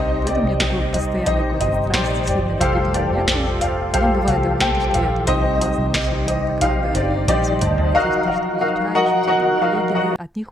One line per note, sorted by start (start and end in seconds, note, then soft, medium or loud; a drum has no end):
0.00 0.40 C2 medium
0.00 0.90 C3 medium
0.00 2.58 C3 medium
0.00 2.57 G3 medium
0.00 0.20 D#4 loud
0.00 2.58 D#4 medium
0.00 0.20 G4 medium
0.00 0.20 C5 medium
0.00 0.20 D#5 loud
0.27 0.53 D#4 medium
0.27 0.53 G4 medium
0.27 0.53 C5 medium
0.27 0.53 D5 medium
0.27 closed hi-hat medium
0.43 1.57 C2 medium
0.60 0.87 D#4 medium
0.60 0.87 G4 medium
0.60 0.87 C5 medium
0.60 0.87 D#5 medium
0.60 kick medium
0.60 snare loud
0.60 closed hi-hat medium
0.93 1.20 D#4 medium
0.93 1.20 G4 medium
0.93 1.20 C5 medium
0.93 1.20 D#5 medium
0.93 closed hi-hat medium
0.93 floor tom soft
1.26 1.53 D#4 medium
1.26 1.53 G4 medium
1.26 1.53 C5 medium
1.26 1.54 D#5 loud
1.26 kick medium
1.26 closed hi-hat medium
1.60 1.91 G1 medium
1.60 1.87 D#4 medium
1.60 1.87 G4 medium
1.60 1.87 C5 medium
1.60 1.87 D#5 medium
1.60 closed hi-hat medium
1.94 2.25 A#1 medium
1.94 2.20 D#4 medium
1.94 2.20 G4 medium
1.94 2.20 C5 medium
1.94 2.20 D5 loud
1.94 kick loud
1.94 snare loud
1.94 closed hi-hat medium
2.27 2.58 G1 medium
2.27 2.54 D#4 medium
2.27 2.54 G4 medium
2.27 2.54 C5 medium
2.27 2.54 D5 medium
2.27 closed hi-hat medium
2.27 floor tom medium
2.60 3.07 F1 medium
2.60 7.91 G3 medium
2.60 5.25 A3 medium
2.60 5.25 F4 medium
2.60 2.87 G4 loud
2.60 2.87 A4 medium
2.60 2.87 C5 medium
2.60 2.87 F5 loud
2.60 kick medium
2.60 closed hi-hat medium
2.94 3.20 G4 medium
2.94 3.20 A4 medium
2.94 3.20 C5 medium
2.94 3.20 D5 medium
2.94 closed hi-hat medium
3.11 4.24 F1 medium
3.27 3.54 G4 medium
3.27 3.54 A4 medium
3.27 3.54 C5 medium
3.27 3.54 D5 medium
3.27 kick medium
3.27 snare loud
3.27 closed hi-hat medium
3.61 3.87 G4 medium
3.61 3.87 A4 medium
3.61 3.87 C5 medium
3.61 3.87 F5 medium
3.61 closed hi-hat medium
3.61 floor tom medium
3.93 4.20 G4 medium
3.93 4.20 A4 medium
3.93 4.21 C5 medium
3.93 4.20 F5 loud
3.93 kick medium
3.93 closed hi-hat medium
4.28 4.91 C2 medium
4.28 4.54 G4 medium
4.28 4.54 A4 medium
4.28 4.54 C5 medium
4.28 4.54 F5 medium
4.28 closed hi-hat medium
4.60 4.87 G4 loud
4.60 4.87 A4 medium
4.60 4.87 C5 medium
4.60 4.87 G5 loud
4.60 kick medium
4.60 snare loud
4.60 closed hi-hat medium
4.94 5.28 A#1 medium
4.94 5.21 G4 medium
4.94 5.21 A4 medium
4.94 5.21 C5 medium
4.94 5.21 F5 medium
4.94 closed hi-hat medium
4.94 floor tom medium
5.27 5.74 C2 medium
5.27 7.92 C3 medium
5.27 6.24 C3 medium
5.27 7.92 D#4 medium
5.27 5.54 D#4 loud
5.27 5.54 G4 medium
5.27 5.54 C5 loud
5.27 5.54 D#5 loud
5.27 kick medium
5.27 closed hi-hat medium
5.61 5.87 D#4 medium
5.61 5.87 G4 medium
5.61 5.88 C5 medium
5.61 5.88 D#5 medium
5.61 closed hi-hat medium
5.78 6.91 C2 medium
5.94 6.21 D#4 medium
5.94 6.21 G4 medium
5.94 6.21 C5 medium
5.94 6.21 D#5 medium
5.94 kick medium
5.94 snare loud
5.94 closed hi-hat medium
6.27 6.54 D#4 medium
6.27 6.54 G4 medium
6.27 6.54 C5 medium
6.27 6.54 D#5 medium
6.27 closed hi-hat medium
6.61 6.88 D#4 medium
6.61 6.88 G4 medium
6.61 6.88 C5 medium
6.61 6.88 F5 loud
6.61 kick medium
6.61 closed hi-hat medium
6.95 7.26 G1 medium
6.95 7.21 D#4 medium
6.95 7.21 G4 medium
6.95 7.21 C5 medium
6.95 7.21 D5 medium
6.95 closed hi-hat medium
7.28 7.59 A#1 medium
7.28 7.55 D#4 loud
7.28 7.54 G4 loud
7.28 7.55 C5 medium
7.28 7.55 D5 loud
7.28 7.44 D#5 medium
7.28 kick loud
7.28 closed hi-hat medium
7.28 high tom medium
7.45 7.60 G5 medium
7.61 7.93 D2 medium
7.61 7.88 D#4 medium
7.61 7.88 G4 medium
7.61 7.88 C5 medium
7.61 7.88 D5 medium
7.61 7.93 A5 medium
7.61 closed hi-hat medium
7.61 mid tom medium
7.78 floor tom medium
7.94 8.91 D#3 medium
7.94 10.16 F3 medium
7.94 10.16 F#3 medium
7.94 10.16 D#4 medium
7.94 8.21 F#4 loud
7.94 8.21 A#4 medium
7.94 8.21 D#5 loud
7.94 8.21 F5 loud
8.28 8.54 F#4 medium
8.28 8.54 A#4 medium
8.28 8.54 D#5 medium
8.28 8.54 F5 medium
8.61 8.88 F#4 medium
8.61 8.88 A#4 medium
8.61 8.88 D#5 medium
8.61 8.88 F5 medium
8.95 9.21 F#4 loud
8.95 9.21 A#4 loud
8.95 9.21 D#5 loud
8.95 9.21 F#5 loud
9.28 9.54 F#4 medium
9.28 9.54 A#4 medium
9.28 9.54 D#5 medium
9.28 9.54 F#5 loud
9.62 9.88 F#4 medium
9.62 9.88 A#4 medium
9.62 9.88 D#5 medium
9.62 9.88 F5 medium
9.95 10.16 F#4 medium
9.95 10.16 A#4 medium
9.95 10.16 D#5 medium
9.95 10.16 F#5 loud